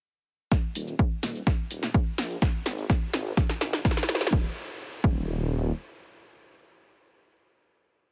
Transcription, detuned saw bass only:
0.75 D#1
1.23 D#1
1.71 D#1
2.18 A#1
2.66 G#1
3.13 G#1
3.61 G#1
4.09 F#1
4.33 D#1
5.04 D#1

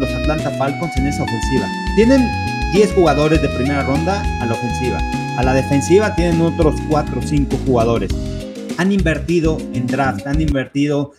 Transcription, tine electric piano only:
0.08 B3 C#4 E4 G#4
0.98 A3 C#4 E4 G#4
1.43 G#3 A3 C#4 E4
2.16 A3 C#4 E4 B4
2.45 A3 C#4 E4 G#4
3.34 B3 D#4 F#4 G#4
3.81 B3 D#4 F#4 G#4
4.54 B3 D#4 F#4 B4
4.83 B3 D#4 F#4 B4
5.44 A#3 D#4 E4 G#4
6.19 A#3 D#4 E4 G#4
6.62 A3 C#4 D#4 F#4
7.21 A3 C#4 D#4 G#4
7.51 G#3 C4 D#4 F#4
8.10 G#3 C4 D#4 G4 D#5
8.42 C5
8.56 G#3 C4 D#4 A#4
8.70 D#4 G4 G#4
9.45 G#3 C4 C#4 F4
9.59 G#3 C4 C#4 F4 C5
9.89 G#3 C4 C#4 D#4
10.19 C#4 F4 C#5
10.35 C#4 G4
10.48 G#3 C4 D#4 F4

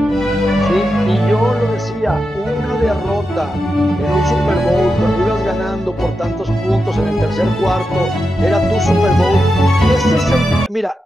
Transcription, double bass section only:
Already playing: D2
0.12 G1
0.60 G#1
1.09 A1
1.58 A1
2.08 D2
2.57 D2
2.81 D2
3.06 F#1
3.53 F#1
3.77 F#1
4.00 D2
4.48 E1
4.97 A1
5.99 A1
6.23 A1
6.47 A1
6.71 A1
6.95 G#1
7.18 G#1
7.42 A1
7.66 A1
7.90 F#1
8.14 F#1
8.38 F#1
8.61 F#1
8.85 F1
9.09 F1
9.33 F#1
9.57 F#1
9.80 D2
10.03 D2
10.27 E1
10.50 E1

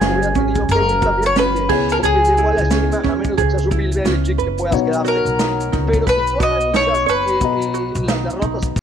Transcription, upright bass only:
Already playing: F#1
0.35 G#1
0.69 F#1
1.69 C#2
2.02 C#2
2.57 C#2
3.04 D#2
3.38 C#2
4.04 C#2
4.38 F#1
4.72 B1
5.25 B1
5.73 C#2
6.07 B1
7.07 F#1
7.41 B1
7.95 B1
8.42 B1

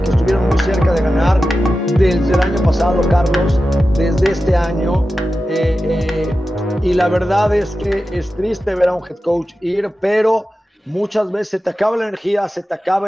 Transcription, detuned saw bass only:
Already playing: F#1
0.13 A#1
1.96 A#1
2.88 F1
3.11 G#1
3.57 C#2
3.80 G#1
5.63 G#1
6.55 G#2
6.77 F#1
7.00 G#2
7.46 G#1
9.30 G#1
10.21 G#2
10.44 F#1
10.90 B1

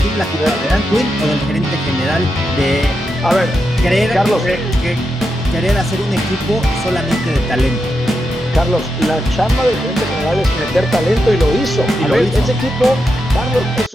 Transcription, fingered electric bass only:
0.00 F#2
0.47 E2
0.70 F#2
0.93 C#2
1.41 C#2
1.63 F#2
1.86 F#2
2.35 E2
2.59 F#2
2.83 E1
3.06 E1
3.30 E1
3.54 E1
3.77 E1
4.01 E1
4.24 D2
4.48 E1
4.72 E1
4.97 E1
5.20 E1
5.45 E1
5.69 E1
5.93 E1
6.16 G1
6.40 F#1
6.63 E1
6.86 E1
7.09 E1
7.35 E1
7.59 E1
7.83 E1
8.07 D2
8.29 E1
8.55 E1
8.77 E1
9.02 E1
9.26 E1
9.50 D2
9.73 D2
9.97 G1
10.21 G1
10.45 E1
10.69 E1
10.92 E1
11.16 E1
11.41 E1
11.64 E1
11.87 D2
12.12 E1
12.35 E1
12.59 E1
12.81 E1
13.06 E1
13.30 E1
13.53 E1
13.77 G1

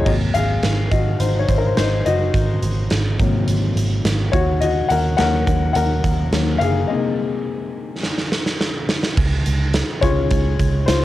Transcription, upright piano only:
0.05 C3 F#3 A#3 F#4 D#5
0.34 G#4 F5
0.91 F#4 D#5
1.20 D#4 C5
1.39 C#5
1.49 C5
1.58 A#4
1.67 C5
1.77 D#4 C5
2.06 F#4 D#5
3.20 C3 F#3 A#3
4.32 F#4 C#5
4.60 F#4 D#5
4.89 A#4 F#5
5.17 D#3 F#3 A#3 A#4 F#5
5.73 A#4 F#5
6.33 D#3 F#3 A#3
6.58 G#4 F5
6.87 C3 G#3 A#3 G#4 D#5
10.01 G#3 C#4 F4 C#5
10.86 F4 C5

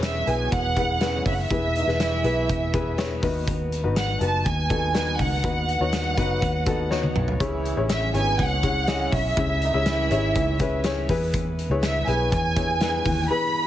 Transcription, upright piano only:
Already playing: E3 B3 E4 G#4 B4 C#5
0.27 B3 E4 G#4 B4
0.77 B3 E4 G#4 B4
1.01 B3 E4 G#4 B4
1.51 E3 B3 E4 G#4 B4
1.87 B3 E4 G#4 B4
2.24 B3 E4 G#4 B4
2.73 B3 E4 G#4 B4
2.98 B3 E4 G#4 C#5
3.22 D#3 B3 D#4 F#4 B4
3.84 B3 D#4 F#4 B4
4.21 B3 D#4 F#4 B4
4.70 B3 D#4 F#4 A4
4.94 B3 D#4 F#4 B4
5.19 D#3
5.43 B3 D#4 F#4 B4
5.81 B3 D#4 F#4 C#5
6.17 B3 D#4 F#4 B4
6.67 B3 D#4 F#4 A4
6.90 B3 D#4 F#4 C#5
7.40 C#3 C#4 E4 G#4 C#5
7.77 C#4 E4 G#4 C#5
8.14 C#4 E4 G#4 C#5
8.63 C#4 E4 G#4 C#5
8.88 C#4 E4 G#4 D#5
9.37 C#3 C#4 E4 G#4 E5
9.74 C#4 E4 G#4 E5
10.11 C#4 D#4 G#4 C#5
10.17 E4
10.60 C#4 E4 G#4 B4
10.85 C#4 E4 G#4 C#5
11.09 E3 B3 E4 G#4 B4
11.71 B3 E4 G#4 C#5
12.07 B3 E4 G#4 B4
12.56 B3 E4 G#4 C#5
12.81 B3 E4 G#4 B4
13.06 E3
13.30 B3 E4 G#4 B4

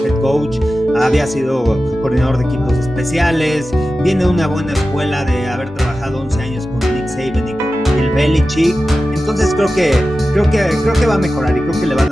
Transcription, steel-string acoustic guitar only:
Already playing: A3 C#4 A4
0.10 A2
0.36 E4
0.62 A4
0.88 D4
1.01 E4
1.13 C#4
1.38 E4
1.66 A4
1.92 E4
2.18 B2
2.44 D4
2.69 F#4
2.96 D4
3.21 B3
3.47 D4
3.73 F#4
3.99 D4
4.24 G2
4.50 D4
4.76 G4
5.02 D4
5.27 B3
5.53 D4
5.79 G4
6.06 D4
6.32 A2
6.57 C#4
6.83 F#4
7.09 C#4
7.35 A3
7.62 C#4
7.88 F#4
8.12 C#4
8.38 D3
8.65 A3
8.90 D4
9.16 A3
9.41 F#4
9.67 A3
9.93 F#4
10.18 D4
10.45 D3
10.70 A3
10.97 D4
11.22 A3
11.48 F#4
11.74 A3
12.00 F#4

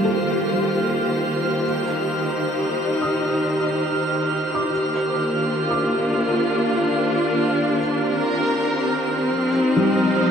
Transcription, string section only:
Already playing: D#3 A#3 F4 G4 C5
1.68 D#4
4.83 A#3
5.20 D4
5.31 F4
8.06 C4 A#4
9.32 F3
9.49 D#4
9.69 C5

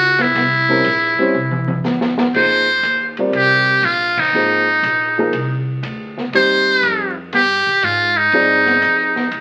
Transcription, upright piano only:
0.69 G3 C4 C#4 E4 A#4
1.19 G3 C4 C#4 E4 C5
2.35 F3 A#3 D#4 G#4 C5
3.18 G3 C4 F4 A#4 D5
4.34 F3 A#3 D#4 G#4 C5
5.18 F3 A#3 D#4 G#4 A#4
6.34 G3 C4 D#4 G4 C5
8.33 C4 D#4 F4 G#4 D5

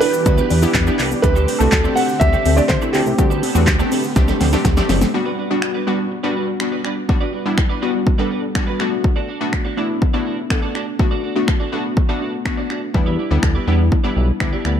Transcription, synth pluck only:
Already playing: B3 D4 E4 G4
0.26 B3 D4 E4 F#4
0.62 B3 D4 E4 G4
0.87 B3 D4 E4 G4
1.23 A3 C4 D4 G4
1.60 A3 C4 D4 F#4
1.84 A3 C4 D4 G4
2.21 A3 C4 D4 G4
2.57 A3 C4 D4 G4
2.82 A3 C4 D4 E4
3.18 A3 C4 D4 G4
3.55 A3 C4 D4 F#4
3.79 A3 C4 D4 G4
4.16 A3 C4 D4 G4
4.53 A3 C4 D4 G4
4.77 A3 C4 D4 G4
5.14 G3 B3 D4 F#4
5.50 G3 B3 D4 F#4
5.87 G3 B3 D4 F#4
6.24 G3 B3 D4 F#4
6.60 G3 B3 D4 F#4
7.09 G3 B3 D4 F#4
7.45 G3 B3 D4 E4
7.82 G3 B3 D4 F#4
8.19 G3 B3 D4 A4
8.55 G3 B3 D4 F#4
8.79 A3 B3 D4 F#4
9.41 A3 B3 D4 F#4
9.77 A3 B3 D4 E4
10.14 A3 B3 D4 E4
10.50 A3 B3 D4 A4
10.99 A3 B3 D4 F#4
11.36 A3 B3 D4 F#4
11.72 A3 B3 D4 F#4
12.09 A3 B3 D4 F#4
12.46 A3 B3 D4 F#4
12.94 G3 B3 D4 E4
13.31 G3 B3 D4 E4
13.67 G3 B3 D4 E4
14.04 G3 B3 D4 E4
14.40 G3 B3 D4 E4

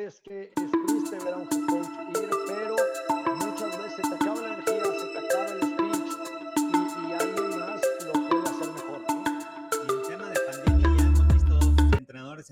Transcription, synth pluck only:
0.57 D4
0.74 E4
0.88 D4
1.51 D4
1.68 D4
2.15 A4
2.32 G4
2.78 C5
3.10 D4
3.27 E4
3.41 D4
4.04 D4
4.21 D4
4.67 A4
4.85 G4
5.30 C5
5.62 D4
5.79 E4
5.93 D4
6.56 D4
6.74 D4
7.20 A4
7.37 G4
7.83 C5
8.14 D4
8.31 E4
8.46 D4
9.09 D4
9.26 D4
9.72 A4
9.89 G4
10.36 C5
10.68 D4
10.85 E4
10.99 D4
11.61 D4
11.78 D4

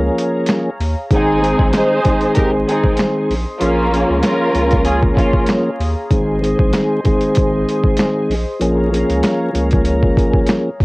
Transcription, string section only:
1.13 C4 D#4 G#4
1.73 D#4 G#4 C5
2.35 D#4 G4 A#4
2.68 C4 D#4 G#4
3.59 A#3 C#4 F4
4.24 C#4 F4 A#4
4.85 C#4 F4 G#4
5.16 A#3 C#4 F4

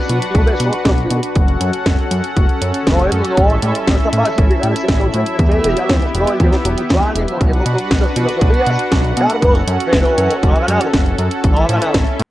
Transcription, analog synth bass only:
0.10 B2
0.35 B1
0.60 B2
0.85 B1
1.10 B2
1.36 F#1
1.61 F#2
1.86 F#1
2.11 F#2
2.37 F#1
2.62 F#2
2.87 F#1
3.12 F#2
3.37 A1
3.63 A2
3.88 A1
4.13 A2
4.38 A1
4.63 A2
4.89 A1
5.14 A2
5.39 E2
5.64 E1
5.90 E2
6.15 E1
6.40 E2
6.65 E1
6.90 E2
7.15 E1
7.41 B1
7.66 B2
7.91 B1
8.16 B2
8.42 B1
8.67 B2
8.92 B1
9.17 B2
9.42 F#1
9.67 F#2
9.93 F#1
10.18 F#2
10.43 F#1
10.68 F#2
10.94 F#1
11.19 F#2
11.44 A1
11.69 A2
11.94 A1

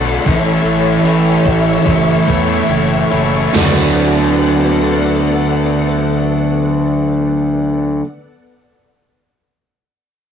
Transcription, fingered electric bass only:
Already playing: B1
0.27 A1
0.65 A1
1.03 A1
1.45 A1
1.86 F#1
2.27 E2
2.69 F#1
3.12 F#1
3.55 D2

